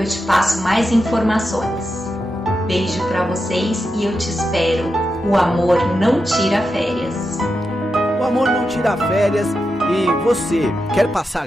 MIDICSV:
0, 0, Header, 1, 2, 480
1, 0, Start_track
1, 0, Key_signature, 1, "minor"
1, 0, Tempo, 571973
1, 668, Time_signature, 3, 2, 24, 8
1, 1139, Tempo, 552995
1, 5459, Tempo, 537634
1, 6419, Key_signature, 5, "minor"
1, 9750, End_track
2, 0, Start_track
2, 0, Title_t, "Grand piano"
2, 0, Program_c, 0, 0
2, 0, Control_c, 0, 64, 127
2, 0, Note_on_c, 0, 40, 49
2, 0, Note_on_c, 0, 55, 40
2, 0, Note_on_c, 0, 64, 42
2, 0, Note_on_c, 0, 71, 45
2, 0, Note_on_c, 0, 76, 61
2, 61, Note_off_c, 0, 55, 0
2, 61, Note_on_c, 0, 55, 38
2, 133, Note_off_c, 0, 64, 0
2, 145, Note_off_c, 0, 71, 0
2, 174, Note_off_c, 0, 76, 0
2, 185, Note_on_c, 0, 64, 42
2, 256, Note_off_c, 0, 55, 0
2, 308, Note_on_c, 0, 55, 40
2, 380, Note_off_c, 0, 64, 0
2, 425, Note_on_c, 0, 64, 43
2, 503, Note_off_c, 0, 55, 0
2, 551, Note_on_c, 0, 55, 36
2, 620, Note_off_c, 0, 64, 0
2, 633, Note_off_c, 0, 40, 0
2, 668, Note_on_c, 0, 40, 55
2, 669, Note_off_c, 0, 55, 0
2, 685, Control_c, 0, 64, 0
2, 782, Note_on_c, 0, 55, 43
2, 806, Control_c, 0, 64, 127
2, 885, Note_on_c, 0, 76, 69
2, 894, Note_on_c, 0, 64, 49
2, 899, Note_on_c, 0, 59, 44
2, 972, Note_off_c, 0, 55, 0
2, 1008, Note_off_c, 0, 64, 0
2, 1021, Note_on_c, 0, 64, 46
2, 1089, Note_off_c, 0, 59, 0
2, 1139, Note_on_c, 0, 59, 47
2, 1212, Note_off_c, 0, 64, 0
2, 1259, Note_on_c, 0, 55, 45
2, 1333, Note_off_c, 0, 59, 0
2, 1370, Note_on_c, 0, 79, 73
2, 1372, Note_off_c, 0, 76, 0
2, 1377, Note_on_c, 0, 67, 54
2, 1381, Note_on_c, 0, 47, 48
2, 1453, Note_off_c, 0, 55, 0
2, 1501, Note_on_c, 0, 55, 46
2, 1574, Note_off_c, 0, 47, 0
2, 1626, Note_on_c, 0, 59, 50
2, 1693, Note_off_c, 0, 55, 0
2, 1749, Note_on_c, 0, 55, 46
2, 1815, Note_off_c, 0, 59, 0
2, 1873, Note_on_c, 0, 47, 46
2, 1936, Note_off_c, 0, 55, 0
2, 1985, Note_on_c, 0, 55, 42
2, 2058, Note_off_c, 0, 47, 0
2, 2063, Note_off_c, 0, 67, 0
2, 2065, Note_off_c, 0, 40, 0
2, 2094, Note_off_c, 0, 79, 0
2, 2094, Note_on_c, 0, 81, 80
2, 2102, Note_off_c, 0, 55, 0
2, 2106, Note_on_c, 0, 69, 60
2, 2109, Note_on_c, 0, 42, 59
2, 2113, Control_c, 0, 64, 0
2, 2223, Note_on_c, 0, 57, 47
2, 2281, Control_c, 0, 64, 127
2, 2345, Note_on_c, 0, 59, 46
2, 2411, Note_off_c, 0, 57, 0
2, 2460, Note_on_c, 0, 63, 46
2, 2532, Note_off_c, 0, 59, 0
2, 2546, Note_off_c, 0, 69, 0
2, 2561, Note_on_c, 0, 83, 76
2, 2570, Note_on_c, 0, 71, 55
2, 2573, Note_off_c, 0, 81, 0
2, 2577, Note_on_c, 0, 59, 49
2, 2649, Note_off_c, 0, 63, 0
2, 2700, Note_on_c, 0, 57, 47
2, 2767, Note_off_c, 0, 59, 0
2, 2819, Note_on_c, 0, 54, 47
2, 2888, Note_off_c, 0, 57, 0
2, 2944, Note_on_c, 0, 57, 45
2, 3007, Note_off_c, 0, 54, 0
2, 3060, Note_on_c, 0, 59, 54
2, 3128, Note_off_c, 0, 57, 0
2, 3183, Note_on_c, 0, 57, 51
2, 3246, Note_off_c, 0, 59, 0
2, 3251, Note_off_c, 0, 71, 0
2, 3282, Note_off_c, 0, 83, 0
2, 3302, Note_on_c, 0, 54, 52
2, 3367, Note_off_c, 0, 57, 0
2, 3420, Note_on_c, 0, 57, 45
2, 3486, Note_off_c, 0, 54, 0
2, 3498, Note_off_c, 0, 42, 0
2, 3533, Note_off_c, 0, 57, 0
2, 3541, Note_on_c, 0, 40, 61
2, 3542, Control_c, 0, 64, 0
2, 3658, Note_on_c, 0, 52, 51
2, 3702, Control_c, 0, 64, 127
2, 3766, Note_on_c, 0, 79, 77
2, 3777, Note_on_c, 0, 67, 59
2, 3778, Note_on_c, 0, 59, 54
2, 3845, Note_off_c, 0, 52, 0
2, 3901, Note_on_c, 0, 64, 53
2, 3966, Note_off_c, 0, 59, 0
2, 4025, Note_on_c, 0, 59, 58
2, 4088, Note_off_c, 0, 64, 0
2, 4148, Note_on_c, 0, 64, 56
2, 4211, Note_off_c, 0, 59, 0
2, 4222, Note_off_c, 0, 67, 0
2, 4250, Note_off_c, 0, 79, 0
2, 4250, Note_on_c, 0, 81, 82
2, 4262, Note_on_c, 0, 69, 65
2, 4267, Note_on_c, 0, 59, 51
2, 4332, Note_off_c, 0, 64, 0
2, 4384, Note_on_c, 0, 64, 49
2, 4451, Note_off_c, 0, 59, 0
2, 4503, Note_on_c, 0, 59, 59
2, 4569, Note_off_c, 0, 64, 0
2, 4622, Note_on_c, 0, 52, 52
2, 4687, Note_off_c, 0, 59, 0
2, 4736, Note_on_c, 0, 47, 53
2, 4806, Note_off_c, 0, 52, 0
2, 4856, Note_on_c, 0, 52, 51
2, 4922, Note_off_c, 0, 47, 0
2, 4937, Note_off_c, 0, 69, 0
2, 4938, Note_off_c, 0, 40, 0
2, 4960, Note_on_c, 0, 83, 96
2, 4966, Note_off_c, 0, 81, 0
2, 4970, Note_on_c, 0, 71, 73
2, 4971, Note_off_c, 0, 52, 0
2, 4977, Note_on_c, 0, 43, 69
2, 4982, Control_c, 0, 64, 0
2, 5091, Note_on_c, 0, 52, 52
2, 5106, Control_c, 0, 64, 127
2, 5213, Note_on_c, 0, 59, 56
2, 5288, Note_off_c, 0, 52, 0
2, 5339, Note_on_c, 0, 64, 53
2, 5410, Note_off_c, 0, 59, 0
2, 5425, Note_off_c, 0, 71, 0
2, 5441, Note_on_c, 0, 88, 94
2, 5454, Note_off_c, 0, 83, 0
2, 5454, Note_on_c, 0, 76, 72
2, 5456, Note_on_c, 0, 59, 65
2, 5534, Note_off_c, 0, 64, 0
2, 5582, Note_on_c, 0, 64, 62
2, 5652, Note_off_c, 0, 59, 0
2, 5704, Note_on_c, 0, 59, 56
2, 5773, Note_off_c, 0, 64, 0
2, 5816, Note_on_c, 0, 64, 54
2, 5893, Note_off_c, 0, 59, 0
2, 5943, Note_on_c, 0, 59, 69
2, 6008, Note_off_c, 0, 64, 0
2, 6069, Note_on_c, 0, 52, 58
2, 6132, Note_off_c, 0, 59, 0
2, 6140, Note_off_c, 0, 76, 0
2, 6169, Note_off_c, 0, 88, 0
2, 6183, Note_on_c, 0, 55, 59
2, 6255, Note_off_c, 0, 52, 0
2, 6304, Note_on_c, 0, 52, 58
2, 6373, Note_off_c, 0, 55, 0
2, 6388, Note_off_c, 0, 43, 0
2, 6406, Note_on_c, 0, 83, 94
2, 6417, Note_on_c, 0, 71, 72
2, 6419, Note_on_c, 0, 44, 79
2, 6422, Note_off_c, 0, 52, 0
2, 6435, Control_c, 0, 64, 0
2, 6544, Note_on_c, 0, 56, 62
2, 6598, Control_c, 0, 64, 127
2, 6667, Note_on_c, 0, 59, 65
2, 6733, Note_off_c, 0, 56, 0
2, 6782, Note_on_c, 0, 63, 62
2, 6854, Note_off_c, 0, 59, 0
2, 6863, Note_off_c, 0, 71, 0
2, 6891, Note_off_c, 0, 83, 0
2, 6891, Note_on_c, 0, 87, 105
2, 6904, Note_on_c, 0, 75, 80
2, 6907, Note_on_c, 0, 68, 72
2, 6969, Note_off_c, 0, 63, 0
2, 7024, Note_on_c, 0, 63, 68
2, 7090, Note_off_c, 0, 68, 0
2, 7137, Note_on_c, 0, 59, 66
2, 7208, Note_off_c, 0, 63, 0
2, 7249, Note_on_c, 0, 63, 65
2, 7324, Note_off_c, 0, 59, 0
2, 7340, Note_off_c, 0, 75, 0
2, 7353, Note_on_c, 0, 90, 113
2, 7364, Note_on_c, 0, 78, 89
2, 7367, Note_off_c, 0, 87, 0
2, 7372, Note_on_c, 0, 68, 73
2, 7441, Note_off_c, 0, 63, 0
2, 7492, Note_on_c, 0, 59, 67
2, 7563, Note_off_c, 0, 68, 0
2, 7611, Note_on_c, 0, 51, 65
2, 7685, Note_off_c, 0, 59, 0
2, 7735, Note_on_c, 0, 56, 61
2, 7805, Note_off_c, 0, 51, 0
2, 7817, Note_off_c, 0, 78, 0
2, 7818, Note_off_c, 0, 44, 0
2, 7841, Note_on_c, 0, 88, 99
2, 7845, Note_off_c, 0, 90, 0
2, 7853, Note_on_c, 0, 76, 74
2, 7855, Note_off_c, 0, 56, 0
2, 7855, Note_on_c, 0, 44, 76
2, 7867, Control_c, 0, 64, 0
2, 7975, Note_on_c, 0, 56, 67
2, 8039, Control_c, 0, 64, 127
2, 8094, Note_on_c, 0, 61, 63
2, 8167, Note_off_c, 0, 56, 0
2, 8219, Note_on_c, 0, 64, 65
2, 8286, Note_off_c, 0, 61, 0
2, 8334, Note_on_c, 0, 68, 71
2, 8408, Note_off_c, 0, 64, 0
2, 8452, Note_on_c, 0, 64, 64
2, 8525, Note_off_c, 0, 68, 0
2, 8537, Note_off_c, 0, 76, 0
2, 8555, Note_on_c, 0, 87, 96
2, 8565, Note_on_c, 0, 75, 75
2, 8566, Note_off_c, 0, 88, 0
2, 8569, Note_on_c, 0, 61, 63
2, 8644, Note_off_c, 0, 64, 0
2, 8692, Note_on_c, 0, 64, 60
2, 8763, Note_off_c, 0, 61, 0
2, 8792, Note_off_c, 0, 75, 0
2, 8797, Note_on_c, 0, 85, 84
2, 8804, Note_off_c, 0, 87, 0
2, 8808, Note_on_c, 0, 73, 67
2, 8811, Note_on_c, 0, 68, 71
2, 8885, Note_off_c, 0, 64, 0
2, 8935, Note_on_c, 0, 61, 62
2, 9005, Note_off_c, 0, 68, 0
2, 9058, Note_on_c, 0, 52, 61
2, 9127, Note_off_c, 0, 61, 0
2, 9178, Note_on_c, 0, 56, 58
2, 9248, Note_off_c, 0, 52, 0
2, 9258, Note_off_c, 0, 73, 0
2, 9259, Note_off_c, 0, 44, 0
2, 9286, Note_off_c, 0, 85, 0
2, 9296, Note_off_c, 0, 56, 0
2, 9297, Note_on_c, 0, 44, 82
2, 9310, Control_c, 0, 64, 0
2, 9423, Note_on_c, 0, 56, 59
2, 9429, Control_c, 0, 64, 127
2, 9530, Note_on_c, 0, 80, 85
2, 9543, Note_on_c, 0, 59, 61
2, 9544, Note_on_c, 0, 68, 69
2, 9612, Note_off_c, 0, 56, 0
2, 9662, Note_on_c, 0, 63, 58
2, 9733, Note_off_c, 0, 59, 0
2, 9750, Note_off_c, 0, 44, 0
2, 9750, Note_off_c, 0, 63, 0
2, 9750, Note_off_c, 0, 68, 0
2, 9750, Note_off_c, 0, 80, 0
2, 9750, End_track
0, 0, End_of_file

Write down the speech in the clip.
eu te passo mais informações. Beijo para vocês e eu te espero. O amor não tira férias. O amor não tira férias e você quer passar